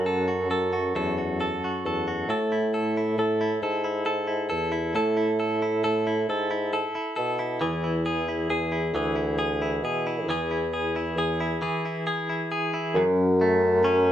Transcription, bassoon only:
0.00 0.47 F#2 medium
0.50 0.93 F#2 medium
0.95 1.54 E2 medium
1.85 2.27 E2 medium
2.28 3.14 A2 medium
3.18 3.60 A2 medium
3.62 4.47 G#2 medium
4.51 4.93 E2 medium
4.96 5.81 A2 medium
5.85 6.27 A2 medium
6.29 6.87 G#2 medium
7.17 7.59 B2 medium
7.61 8.47 E2 medium
8.50 8.92 E2 medium
8.93 9.79 D2 medium
9.83 10.29 B2 medium
10.27 11.13 E2 medium
11.16 11.58 E2 medium
12.94 14.11 F#2 loud

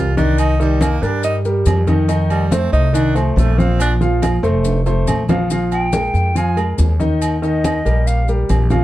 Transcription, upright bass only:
0.00 0.96 C2 loud
1.02 1.62 G2 medium
1.66 2.67 F2 loud
2.72 3.33 C2 loud
3.36 4.37 A#1 loud
4.43 5.03 F1 loud
5.07 6.08 A#1 loud
6.14 6.74 F2 medium
6.79 7.79 D#2 medium
7.86 8.46 A#1 medium
8.50 8.83 A#1 loud

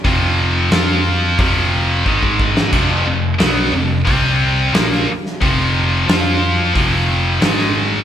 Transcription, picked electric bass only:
0.05 0.68 F1 medium
0.72 1.35 F2 medium
1.39 2.02 F1 loud
2.06 2.69 G#1 medium
2.73 3.04 F1 medium
3.05 3.37 F1 medium
3.40 3.71 B1 medium
3.73 4.04 F1 medium
4.07 4.70 C2 loud
4.73 5.05 A#1 medium
5.41 6.04 F1 loud
6.08 6.71 F2 medium
6.75 7.38 F1 loud
7.42 8.04 G#1 loud

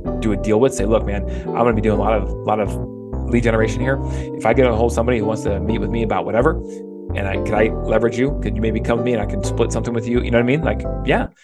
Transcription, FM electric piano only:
0.05 1.18 E3 medium
0.05 1.18 B3 medium
0.05 1.19 F#4 medium
0.05 1.19 G4 medium
0.05 1.19 D5 medium
1.45 1.93 E3 medium
1.45 1.93 B3 medium
1.45 1.93 F#4 medium
1.45 1.93 G4 medium
1.45 1.94 A4 medium
1.92 3.25 A2 medium
1.92 3.25 A3 medium
1.92 3.25 C4 medium
1.92 3.26 G4 medium
1.92 3.26 B4 medium
3.58 3.76 A2 medium
3.58 3.76 A3 medium
3.58 3.76 C4 medium
3.58 3.77 G4 medium
3.58 3.77 B4 loud
3.80 4.93 C3 medium
3.80 4.93 C4 medium
3.80 4.94 D4 medium
3.80 4.94 D#4 medium
3.80 4.94 A#4 loud
5.20 5.68 C3 medium
5.20 5.68 C4 medium
5.20 5.67 D4 medium
5.20 5.69 D#4 medium
5.20 5.68 A4 medium
5.67 7.00 G3 medium
5.67 7.00 D4 medium
5.67 7.00 F4 medium
5.67 7.01 A4 medium
5.67 7.01 A#4 medium
7.33 7.51 G3 medium
7.33 7.51 D4 medium
7.33 7.51 F4 medium
7.33 7.52 A4 medium
7.33 7.52 C5 medium
7.55 8.68 E3 medium
7.55 8.68 B3 medium
7.55 8.69 F#4 medium
7.55 8.69 G4 medium
7.55 8.70 D5 medium
8.95 9.43 E3 medium
8.95 9.43 B3 medium
8.95 9.43 F#4 medium
8.95 9.43 G4 medium
8.95 9.44 D5 medium
9.42 10.75 A2 medium
9.42 10.75 A3 medium
9.42 10.76 C4 medium
9.42 10.76 G4 medium
9.42 10.38 B4 medium
10.38 10.82 E5 medium
10.38 10.82 G5 medium
10.84 11.08 C5 medium
10.84 11.08 E5 medium
11.10 11.26 A4 medium
11.10 11.26 C5 medium

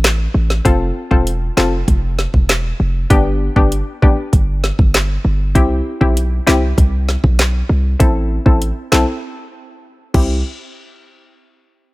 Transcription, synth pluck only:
0.65 1.07 C4 medium
0.65 1.08 F4 medium
0.65 1.08 A4 loud
1.11 1.26 C4 medium
1.11 1.26 F4 medium
1.11 1.26 A4 medium
1.57 1.72 C4 medium
1.57 1.72 F4 medium
1.57 1.72 A4 medium
3.10 3.52 B3 medium
3.10 3.52 D4 medium
3.10 3.53 G4 loud
3.56 3.71 B3 medium
3.56 3.71 D4 medium
3.56 3.71 G4 medium
4.02 4.17 B3 medium
4.02 4.17 D4 medium
4.02 4.17 G4 medium
5.55 5.97 C4 medium
5.55 5.97 E4 medium
5.55 5.98 G4 loud
6.01 6.16 C4 medium
6.01 6.16 E4 medium
6.01 6.16 G4 medium
6.47 6.62 C4 medium
6.47 6.62 E4 medium
6.47 6.62 G4 medium
7.99 8.42 C4 medium
7.99 8.42 E4 medium
7.99 8.42 A4 loud
8.46 8.61 C4 medium
8.46 8.61 E4 medium
8.46 8.61 A4 medium
8.92 9.07 C4 medium
8.92 9.07 E4 medium
8.92 9.07 A4 medium
10.14 10.37 C4 medium
10.14 10.37 E4 medium
10.14 10.37 G4 medium

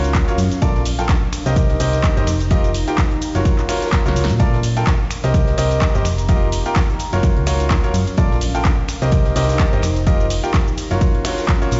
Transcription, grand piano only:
0.00 0.25 F4 medium
0.00 0.25 F#4 medium
0.00 0.25 A#4 medium
0.00 0.25 C#5 medium
0.28 0.37 F4 medium
0.28 0.37 F#4 medium
0.28 0.37 A#4 medium
0.28 0.37 C#5 medium
0.62 0.79 F4 medium
0.62 0.79 A4 medium
0.62 0.79 A#4 medium
0.62 0.79 D5 loud
0.99 1.08 F4 medium
0.99 1.08 A4 medium
0.99 1.08 A#4 medium
0.99 1.08 G5 medium
1.46 1.77 G4 medium
1.46 1.78 A#4 medium
1.46 1.77 C5 medium
1.46 1.77 D#5 medium
1.80 2.14 G4 medium
1.80 2.14 A#4 medium
1.80 2.14 C5 medium
1.80 2.14 D#5 loud
2.17 2.26 G4 medium
2.17 2.26 A#4 medium
2.17 2.26 C5 medium
2.17 2.26 D#5 medium
2.51 2.68 F4 medium
2.51 2.68 G4 medium
2.51 2.68 A#4 medium
2.51 2.68 D#5 loud
2.88 2.97 F4 medium
2.88 2.97 G4 medium
2.88 2.97 A#4 medium
2.88 2.97 G5 medium
3.35 3.66 F4 medium
3.35 3.66 F#4 medium
3.35 3.66 A#4 medium
3.35 3.66 C#5 medium
3.69 4.03 F4 medium
3.69 4.03 F#4 medium
3.69 4.03 A#4 medium
3.69 4.03 C#5 medium
4.06 4.21 F4 medium
4.06 4.21 F#4 medium
4.06 4.21 A#4 medium
4.06 4.21 C#5 loud
4.40 4.57 F4 loud
4.40 4.57 A4 medium
4.40 4.57 A#4 medium
4.40 4.57 D5 loud
4.77 4.86 F4 medium
4.77 4.86 A4 medium
4.77 4.86 A#4 medium
4.77 4.86 G5 medium
5.24 5.55 G4 medium
5.24 5.55 A#4 medium
5.24 5.55 C5 medium
5.24 5.55 D#5 medium
5.58 5.92 G4 medium
5.58 5.92 A#4 medium
5.58 5.92 C5 medium
5.58 5.92 D#5 loud
5.95 6.04 G4 medium
5.95 6.04 A#4 medium
5.95 6.04 C5 medium
5.95 6.04 D#5 medium
6.29 6.46 F4 loud
6.29 6.46 G4 medium
6.29 6.46 A#4 medium
6.29 6.46 D#5 loud
6.66 6.75 F4 medium
6.66 6.75 G4 medium
6.66 6.75 A#4 medium
6.66 6.75 G5 medium
7.13 7.44 F4 medium
7.13 7.44 F#4 medium
7.13 7.44 A#4 medium
7.13 7.44 C#5 medium
7.47 7.81 F4 medium
7.47 7.81 F#4 medium
7.47 7.81 A#4 medium
7.47 7.81 C#5 loud
7.84 7.93 F4 medium
7.84 7.93 F#4 medium
7.84 7.93 A#4 medium
7.84 7.93 C#5 medium
8.18 8.35 F4 loud
8.18 8.35 A4 medium
8.18 8.35 A#4 medium
8.18 8.35 D5 loud
8.55 8.64 F4 medium
8.55 8.64 A4 medium
8.55 8.64 A#4 medium
8.55 8.64 G5 medium
9.02 9.33 G4 medium
9.02 9.33 A#4 medium
9.02 9.33 C5 medium
9.02 9.33 D#5 medium
9.36 9.70 G4 medium
9.36 9.70 A#4 medium
9.36 9.70 C5 medium
9.36 9.70 D#5 loud
9.73 9.82 G4 medium
9.73 9.82 A#4 medium
9.73 9.82 C5 medium
9.73 9.82 D#5 medium
10.07 10.24 F4 medium
10.07 10.24 G4 medium
10.07 10.24 A#4 medium
10.07 10.24 D#5 loud
10.44 10.53 F4 medium
10.44 10.53 G4 medium
10.44 10.53 A#4 medium
10.44 10.53 G5 medium
10.91 11.22 F4 medium
10.91 11.22 F#4 medium
10.91 11.22 A#4 medium
10.91 11.22 C#5 medium
11.25 11.59 F4 medium
11.25 11.59 F#4 medium
11.25 11.59 A#4 medium
11.25 11.59 C#5 medium
11.62 11.77 F4 medium
11.62 11.77 F#4 medium
11.62 11.77 A#4 medium
11.62 11.77 C#5 loud

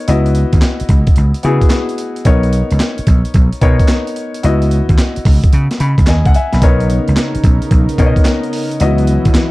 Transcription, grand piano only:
0.08 1.09 B3 medium
0.08 1.09 E4 medium
0.08 1.09 F#4 medium
0.08 1.10 D#5 medium
1.43 2.20 B3 medium
1.43 2.20 E4 medium
1.43 2.20 F#4 medium
1.43 2.20 G#4 medium
2.25 3.27 B3 medium
2.25 3.27 D#4 medium
2.25 3.27 A#4 medium
2.25 3.27 C#5 medium
3.61 4.38 B3 medium
3.61 4.38 D#4 medium
3.61 4.38 A#4 medium
3.61 4.38 C#5 medium
4.43 5.45 B3 medium
4.43 5.45 E4 medium
4.43 5.45 F#4 medium
4.43 5.46 D#5 medium
5.80 6.06 B5 medium
6.08 6.25 D#5 medium
6.08 6.33 G#5 medium
6.26 6.34 F#5 medium
6.35 6.60 E5 medium
6.35 6.52 G#5 medium
6.54 6.79 B5 medium
6.62 7.63 B3 medium
6.62 7.64 D#4 medium
6.62 7.64 A#4 medium
6.62 7.64 C#5 medium
7.99 8.75 B3 medium
7.99 8.75 D#4 medium
7.99 8.75 A#4 medium
7.99 8.08 C#5 medium
8.06 8.78 D#5 medium
8.80 9.50 B3 medium
8.80 9.50 E4 medium
8.80 9.50 F#4 medium
8.80 9.50 D#5 loud

